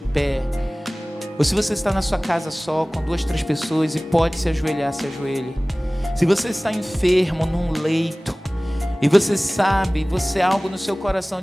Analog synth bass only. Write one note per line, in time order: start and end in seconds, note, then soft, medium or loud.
0.04 0.16 F#1 medium
0.18 0.66 F1 loud
1.43 1.54 G#1 loud
1.77 1.82 F1 medium
1.90 2.20 F1 loud
2.94 3.42 A#1 loud
4.19 4.30 G#1 medium
4.32 4.62 A#1 loud
5.56 5.68 F#1 medium
5.70 6.18 F1 loud
6.95 7.06 G#1 loud
7.29 7.34 F1 soft
7.41 7.72 F1 medium
8.46 8.94 A#1 loud
9.71 9.82 G#1 medium
9.84 10.14 A#1 medium
11.08 11.14 F#1 medium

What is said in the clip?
pé. Ou se você está na sua casa só, com duas, três pessoas e pode se ajoelhar, se ajoelhe. Se você está enfermo num leito e você sabe, você algo no seu coração